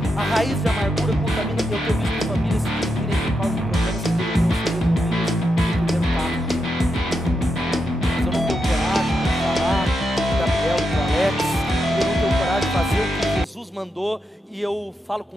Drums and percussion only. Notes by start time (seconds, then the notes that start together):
0.05 kick, open hi-hat
0.35 snare, open hi-hat
0.66 kick, open hi-hat
0.82 kick
0.97 snare, open hi-hat
1.12 kick
1.28 kick, open hi-hat
1.58 snare, open hi-hat
1.89 kick, open hi-hat
2.05 kick
2.20 snare, open hi-hat
2.35 kick
2.51 kick, open hi-hat
2.82 snare, open hi-hat
3.12 kick, open hi-hat
3.28 kick
3.43 open hi-hat
3.74 kick, crash
4.05 snare, open hi-hat
4.35 kick, open hi-hat
4.51 kick
4.66 snare, open hi-hat
4.81 kick
4.97 kick, open hi-hat
5.27 snare, open hi-hat
5.58 kick, open hi-hat
5.73 kick
5.88 snare, open hi-hat
6.04 kick
6.19 open hi-hat
6.49 snare, open hi-hat
6.80 kick, open hi-hat
6.96 kick
7.11 snare, open hi-hat
7.27 kick
7.42 kick, open hi-hat
7.72 snare, open hi-hat
8.03 kick, open hi-hat
8.19 kick
8.34 snare, open hi-hat
8.50 snare
8.64 kick, crash
8.95 snare, crash
9.10 kick
9.25 kick, crash
9.55 snare, crash
9.71 kick
9.86 kick, crash
10.17 snare, crash
10.32 kick
10.47 kick, crash
10.77 snare, crash
10.93 kick
11.08 kick, crash
11.39 snare, crash
11.54 kick
11.70 kick, crash
12.00 snare, crash
12.16 kick
12.31 kick, crash
12.61 snare, crash
12.76 kick
12.91 kick, crash
13.22 snare, crash
13.37 kick